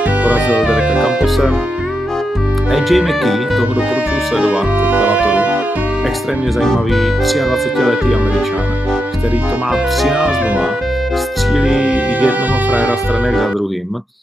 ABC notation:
X:1
M:2/4
L:1/16
Q:1/4=106
K:none
V:1 name="Clarinet"
B2 _e2 d c c2 | _A G F2 G2 A2 | G2 B3 d B2 | B z _e2 d2 _A2 |
G2 B2 d B2 _A | G4 z4 | B2 c4 B2 | G2 _A G B2 B2 |
z4 c B _e2 | d c B2 c2 c2 | B2 c4 B2 | G2 _A G B2 B2 |]
V:2 name="Violin"
G4 F4 | _E6 z2 | D8 | _E8 |
F8 | _E4 D4 | D8- | D8 |
_E4 F4- | F6 z2 | G8- | G8 |]
V:3 name="Accordion"
z2 [B,DG] z3 [B,DG] z | z2 [CF_A] z3 [CFA] z | z2 [B,DG] z3 [B,DG] z | z2 [C_E_A] z3 [CEA] z |
z2 [B,DG] z3 [B,DG] z | z2 [B,DG] z3 [B,DG] z | z2 [B,DG] z3 [B,DG] z | z2 [B,DG] z3 [B,DG] z |
z2 [CF_A] z3 [CFA] z | z2 [CF_A] z3 [CFA] z | z2 [B,DG] z3 [B,DG] z | z2 [B,DG] z3 [B,DG] z |]
V:4 name="Upright bass" clef=bass
G,,,4 D,,4 | F,,,4 F,,,4 | G,,,4 D,,4 | _A,,,4 D,,4 |
G,,,4 D,,4 | G,,,4 F,, D,, B,,, G,,, | G,,,4 D,,4 | G,,,4 G,,,4 |
F,,,4 C,,4 | F,,,4 C,,4 | G,,,4 D,,4 | G,,,4 G,,,4 |]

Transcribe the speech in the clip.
porazil Dereka Campose. AJ McKee, toho doporučuji sledovat v Bellatoru, extrémně zajímavý 23-letý američan, který to má 13-0, střílí jednoho frajera stranek za druhým.